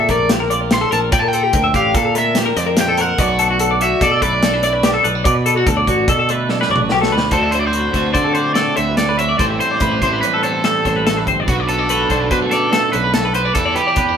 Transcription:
Already playing: D3 A3 C4 F4 E5
0.09 A#1 A3 A#4 D5, kick, closed hi-hat
0.29 F2 C4 G4, snare, closed hi-hat
0.40 A#4
0.50 F4 D5, closed hi-hat
0.61 A#4
0.71 A#2 G4 C6, snare, closed hi-hat
0.81 A4
0.91 A#1 C4 A#4 A5, closed hi-hat
1.12 A#2 D5 G5, kick, closed hi-hat
1.19 A#4 A5
1.28 G5
1.33 C4 A4, closed hi-hat
1.43 G4
1.53 D2 A#4, kick, snare, closed hi-hat
1.64 E5
1.74 A1 D3 G4 F5, kick, closed hi-hat
1.95 A#2 A4, kick, snare, closed hi-hat
2.05 A4
2.15 A3 A#4 E5, closed hi-hat
2.35 F2 C4 G4, snare, closed hi-hat
2.46 A#4
2.56 F2 C4 D5, snare, closed hi-hat
2.66 A#4
2.77 A#2 G4, snare, closed hi-hat
2.81 G5
2.88 A4
2.97 C4 A#4 F#5, closed hi-hat
3.18 B1 B2 D3 A3 D4 F#4 D5, kick, closed hi-hat
3.29 B4
3.39 D4 A4, closed hi-hat
3.51 F#4
3.59 A4, closed hi-hat
3.71 D5
3.81 D3 F#4 E5, closed hi-hat
4.01 B2 A4 D5, kick, snare, closed hi-hat
4.11 A4
4.22 B1 A3 B4 D5, kick, closed hi-hat
4.43 F#2 D4 A4, snare, closed hi-hat
4.54 B4
4.63 E4 D5, snare, closed hi-hat
4.73 F#4 B4
4.83 B2 G4, snare, closed hi-hat
4.94 A4
5.04 B1 B3 B4, closed hi-hat
5.15 D4
5.24 B2 D5, kick, closed hi-hat
5.35 B4
5.46 B3 A4, closed hi-hat
5.56 D4 F#4
5.67 D2 A4, kick, closed hi-hat
5.77 D5
5.87 A1 D3 F#4, kick, closed hi-hat
6.08 B2 A4, kick, closed hi-hat
6.19 A4
6.29 A3 B4, closed hi-hat
6.49 F#2 D4 A4, snare
6.61 B4, snare
6.70 A1 F#4 D5
6.76 mid tom
6.82 B4
6.89 B1 B2 G4, snare
7.01 A4, snare
7.12 D2 D4 B4
7.18 snare
7.31 D2 D3 A3 C4 F#4 A4 C5, kick, closed hi-hat
7.43 E5
7.51 E4 C5, closed hi-hat
7.61 D5
7.66 F#4 C5
7.73 F#4 B4, closed hi-hat
7.93 D2 D3 A3 C4 F#4 C5, kick, snare, closed hi-hat
8.04 B4
8.13 D3 C4 C5 D5, kick, closed hi-hat
8.24 A4
8.35 A2 F#4 C5 D5, closed hi-hat
8.54 C4 A4 D5, snare, closed hi-hat
8.76 D2 C5 E5, closed hi-hat
8.87 B4
8.97 D3 A4 D5, snare, closed hi-hat
9.09 B4
9.19 F#4 C5 E5, closed hi-hat
9.29 D5
9.39 A1 A2 E3 G3 A3 C4 E4 G4 C5 D5, kick, closed hi-hat
9.50 E5
9.60 C4 C5, closed hi-hat
9.71 D5
9.80 A1 E4 B4, kick, closed hi-hat
9.91 G4
10.01 A1 A2 E3 A3 C4 E4 C5, kick, closed hi-hat
10.13 B4
10.21 G3 B4 C5, closed hi-hat
10.34 A4
10.43 E2 C4 A4 C5, closed hi-hat
10.64 G3 A4, snare, closed hi-hat
10.85 A1 C5, kick, snare, closed hi-hat
10.96 B4
11.05 A2 A4, snare, closed hi-hat
11.17 B4
11.27 G1 C4 C5, kick, closed hi-hat
11.40 D5
11.46 B1 B2 F#3 B3 D4 F#4 B4, kick, closed hi-hat
11.60 D5
11.68 B3 A4 B4, closed hi-hat
11.79 D4 D5
11.89 F#4 B4, closed hi-hat
12.09 B1 B2 D3 F#3 B3 D4 F#4 C5, kick, closed hi-hat
12.21 B4
12.31 B2 G3 B4 C5, kick, closed hi-hat
12.42 A3 A4
12.51 F#2 D4 A4 D5, snare, closed hi-hat
12.72 A3 A4, snare, closed hi-hat
12.92 B1 B4 C5, closed hi-hat
13.04 B4
13.14 B2 A4, snare, closed hi-hat
13.25 B4
13.34 B3 B4 C5, closed hi-hat
13.45 D4 D5
13.55 E2 E3 B3 E4 G4 A4 B4, kick, closed hi-hat
13.66 D5
13.75 B3 G4 B4, closed hi-hat
13.87 D4 D5
13.96 E2 B3 B4, kick, closed hi-hat
14.09 D4

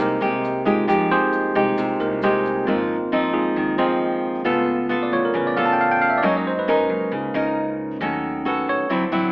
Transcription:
Already playing: G#3 A#3 C4 D#4 G4 G#4 C5
0.00 C2 C3 G3 G#3 A#3 D#4 A#4, shaker
0.21 C2 G#3 D#4 G4, shaker
0.44 shaker
0.65 G#3 D#4 F4 G4 G#4, shaker
0.88 F2 F3 G#3 D#4 G4, shaker
1.11 C4 G4 G#4 C5, shaker
1.33 shaker
1.55 C2 G#3 D#4 G4, shaker
1.78 C2 C3, shaker
1.99 C2 G3 G#3 A#3 D#4 A#4, shaker
2.22 G#3 C4 D#4 G4 G#4 C5, shaker
2.46 shaker
2.65 G#1 G#2 F3 A#3 C4 D#4 F4 A#4
3.12 F3 C4 D#4
3.32 D#2 G#3 A#3 C4 D#4 F4 G#4
3.56 D#2 D#3
3.78 D#2 F3 C4 D#4 F4 G#4 C5
4.44 C#2 C#3 A3 B3 F4 A4
4.89 B3 F4 A4
5.03 D5
5.12 A1 A3 B3 F4 C#5
5.25 A#4
5.34 A1 C#3 B4
5.47 D5
5.57 A1 B3 F4 A4 F5
5.66 A5
5.73 G5
5.81 F5
5.91 G5
6.02 F5
6.10 E5
6.18 D5
6.22 F#2 F#3 G#3 A#3 C#4 D#4 A#4 C#5
6.37 D#5
6.47 C5
6.59 B4
6.68 C#4 D#4 A#4
6.89 C#2 G#3 A#3 D#4
7.12 C#2 C#3
7.34 C#2 C#4 D#4 A#4
8.00 D#2 D#3 F#3 A3 C#4 F#4 A4
8.45 C#4 F#4 A4 B4
8.67 A2 C#5
8.90 D2 D3 F#3 C4 E4 C5
9.12 A1 F#3 C4 E4

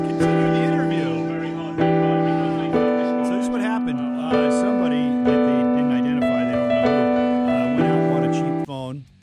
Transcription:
Already playing: E3 D4 G4
0.20 E3 D4 G4
1.78 E3 D4 G4
2.73 B3 A4 D5
4.31 B3 A4 D5
5.25 B3 A4 D5
6.22 E5
6.53 D5
6.70 E5
6.83 B3 A4 D5 F#5
7.16 F#5
7.48 E5
7.78 E3 D4 G4

